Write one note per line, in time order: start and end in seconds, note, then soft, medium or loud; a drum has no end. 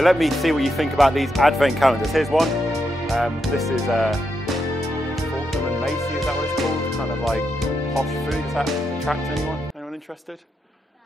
0.00 0.31 A#1 medium
0.00 0.26 A#2 medium
0.00 1.32 A3 medium
0.00 0.23 A#3 medium
0.00 1.32 C4 medium
0.00 0.23 D4 medium
0.00 0.28 D4 medium
0.00 0.24 F4 medium
0.00 0.28 F4 medium
0.00 1.36 F#4 medium
0.00 0.24 A4 medium
0.00 0.24 D5 medium
0.30 0.63 D2 medium
0.30 1.32 D3 medium
0.30 1.28 C4 medium
0.30 1.28 D4 medium
0.30 1.29 F#4 medium
0.30 1.29 A4 medium
0.30 1.29 D5 medium
0.30 snare medium
0.30 closed hi-hat medium
0.66 0.98 F1 medium
0.66 closed hi-hat soft
1.00 1.33 F#1 medium
1.00 kick medium
1.00 closed hi-hat medium
1.34 2.36 G1 medium
1.34 2.36 G2 medium
1.34 2.33 A#3 medium
1.34 2.37 A#3 medium
1.34 2.33 D4 medium
1.34 2.37 D4 medium
1.34 2.33 F4 medium
1.34 2.33 G4 medium
1.34 2.40 G4 medium
1.34 2.34 D5 medium
1.34 kick loud
1.34 closed hi-hat medium
1.70 closed hi-hat soft
2.05 kick medium
2.05 snare soft
2.05 closed hi-hat medium
2.40 2.72 A#1 medium
2.40 3.38 A#3 medium
2.40 3.38 D4 medium
2.40 3.41 D4 medium
2.40 3.38 F4 medium
2.40 3.41 F4 medium
2.40 3.38 G4 medium
2.40 3.19 A#4 medium
2.40 2.47 C5 medium
2.40 snare medium
2.40 closed hi-hat medium
2.49 3.42 D5 medium
2.74 3.07 F1 medium
2.74 closed hi-hat soft
3.09 3.41 F#1 medium
3.09 kick medium
3.09 closed hi-hat medium
3.44 4.45 G1 medium
3.44 4.45 G2 medium
3.44 4.42 A#3 medium
3.44 4.42 C4 medium
3.44 4.45 F4 medium
3.44 4.43 F4 medium
3.44 4.43 G4 medium
3.44 3.77 A#4 medium
3.44 3.52 A#4 medium
3.44 kick loud
3.44 closed hi-hat medium
3.53 4.46 C5 medium
3.78 4.12 G4 medium
3.78 closed hi-hat soft
4.13 4.47 G4 medium
4.13 kick medium
4.13 closed hi-hat medium
4.47 4.83 F1 medium
4.47 5.46 A3 medium
4.47 5.46 C4 medium
4.47 5.50 C4 medium
4.47 5.47 D#4 medium
4.47 5.50 D#4 medium
4.47 5.47 F4 medium
4.47 5.19 A4 medium
4.47 5.47 C5 medium
4.47 snare medium
4.47 closed hi-hat medium
4.83 5.16 D#1 medium
4.83 closed hi-hat soft
5.18 5.50 E1 medium
5.18 5.54 A#4 medium
5.18 kick medium
5.18 closed hi-hat medium
5.52 6.54 F1 medium
5.52 6.51 D4 medium
5.52 6.52 F4 medium
5.52 7.25 F4 medium
5.52 5.61 A4 medium
5.52 7.29 C5 loud
5.52 kick loud
5.52 closed hi-hat medium
5.61 6.55 A#4 medium
5.88 closed hi-hat soft
6.22 kick medium
6.22 snare soft
6.22 closed hi-hat medium
6.58 6.90 F1 medium
6.58 6.64 G#3 medium
6.58 7.56 C4 medium
6.58 7.57 D#4 medium
6.58 7.57 F4 medium
6.58 7.57 C5 medium
6.58 snare medium
6.58 closed hi-hat medium
6.64 7.59 A3 medium
6.92 7.25 C2 medium
6.92 closed hi-hat soft
7.27 7.60 C#2 medium
7.27 7.62 C5 medium
7.27 kick medium
7.27 closed hi-hat medium
7.61 8.68 D2 medium
7.61 8.64 D3 medium
7.61 8.60 A3 medium
7.61 8.61 C4 medium
7.61 8.64 C4 medium
7.61 8.61 D4 medium
7.61 7.70 D#4 soft
7.61 8.64 F4 medium
7.61 8.33 A4 medium
7.61 8.62 C5 medium
7.61 kick loud
7.61 closed hi-hat medium
7.70 8.65 F4 medium
7.96 closed hi-hat soft
8.31 8.68 A#4 medium
8.31 kick medium
8.31 closed hi-hat medium
8.66 9.00 F2 medium
8.66 9.65 A3 medium
8.66 9.65 C4 medium
8.66 9.69 C4 medium
8.66 9.65 D4 medium
8.66 9.65 F4 medium
8.66 9.69 F4 medium
8.66 9.69 A4 medium
8.66 9.66 D5 medium
8.66 snare medium
8.66 closed hi-hat medium
9.02 9.35 C#2 medium
9.02 closed hi-hat soft
9.37 9.69 D2 medium
9.37 kick medium
9.37 closed hi-hat medium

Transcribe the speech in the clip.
Let me see what you think about these advent calendars. Here's one. Um, this is uh, Fortnum and Mason. Is that what it's called? Kind of like posh food. Does that attract anyone? Anyone interested?